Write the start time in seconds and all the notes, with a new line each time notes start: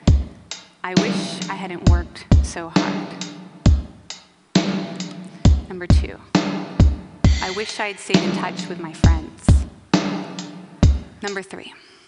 0.07 kick, closed hi-hat
0.51 closed hi-hat
0.97 snare, closed hi-hat, tambourine
1.42 closed hi-hat
1.87 kick, closed hi-hat
2.32 kick, closed hi-hat
2.76 snare, closed hi-hat, tambourine
3.21 closed hi-hat
3.66 kick, closed hi-hat
4.10 closed hi-hat
4.55 snare, closed hi-hat, tambourine
5.00 closed hi-hat
5.45 kick, closed hi-hat
5.90 kick, closed hi-hat
6.35 snare, closed hi-hat, tambourine
6.80 kick, closed hi-hat
7.24 kick, closed hi-hat, crash
7.69 closed hi-hat
8.14 snare, closed hi-hat, tambourine
8.59 closed hi-hat
9.04 kick, closed hi-hat
9.49 kick, closed hi-hat
9.93 snare, closed hi-hat, tambourine
10.39 closed hi-hat
10.83 kick, closed hi-hat
11.27 closed hi-hat